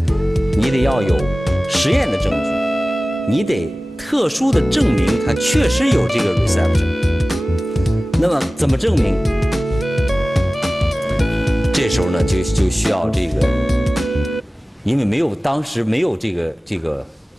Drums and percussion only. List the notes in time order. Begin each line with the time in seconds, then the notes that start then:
0.08 kick, closed hi-hat
0.36 kick, closed hi-hat
0.53 kick, closed hi-hat
0.63 snare, clap, closed hi-hat
0.92 closed hi-hat
1.09 kick, closed hi-hat
1.19 closed hi-hat
1.47 kick, snare, closed hi-hat
1.64 closed hi-hat
1.75 snare, clap, closed hi-hat
1.92 kick
2.02 closed hi-hat
2.20 closed hi-hat
4.53 kick, closed hi-hat, tambourine
4.81 kick, closed hi-hat, tambourine
4.98 kick, closed hi-hat
5.08 snare, clap, closed hi-hat, tambourine
5.36 closed hi-hat
5.54 kick, closed hi-hat
5.64 closed hi-hat, tambourine
5.92 kick, snare, closed hi-hat, tambourine
6.09 closed hi-hat
6.19 snare, clap, closed hi-hat, tambourine
6.37 kick
6.47 closed hi-hat, tambourine
6.65 closed hi-hat
6.75 kick, closed hi-hat, tambourine
7.03 kick, closed hi-hat, tambourine
7.20 kick, closed hi-hat
7.31 snare, clap, closed hi-hat, tambourine
7.59 closed hi-hat
7.76 kick, closed hi-hat
7.86 kick, closed hi-hat, tambourine
8.14 kick, snare, closed hi-hat, tambourine
8.31 closed hi-hat
8.41 snare, clap, closed hi-hat, tambourine
8.69 kick, closed hi-hat, tambourine
8.87 closed hi-hat
8.97 kick, closed hi-hat, tambourine
9.25 kick, closed hi-hat, tambourine
9.42 kick, closed hi-hat
9.53 snare, clap, closed hi-hat, tambourine
9.81 closed hi-hat
9.98 kick, closed hi-hat
10.08 closed hi-hat, tambourine
10.36 kick, snare, closed hi-hat, tambourine
10.53 closed hi-hat
10.64 snare, clap, closed hi-hat, tambourine
10.81 kick
10.91 closed hi-hat, tambourine
11.09 closed hi-hat
11.19 kick, closed hi-hat, tambourine
11.47 kick, closed hi-hat, tambourine
11.64 kick, closed hi-hat
11.75 snare, clap, closed hi-hat, tambourine
12.03 closed hi-hat
12.20 kick, closed hi-hat
12.30 kick, closed hi-hat, tambourine
12.58 kick, snare, closed hi-hat, tambourine
12.76 closed hi-hat
12.86 snare, clap, closed hi-hat, tambourine
13.14 kick, open hi-hat, tambourine
13.31 closed hi-hat
13.41 kick, closed hi-hat, tambourine
13.69 kick, closed hi-hat, tambourine
13.86 kick, closed hi-hat
13.97 snare, clap, closed hi-hat, tambourine
14.25 closed hi-hat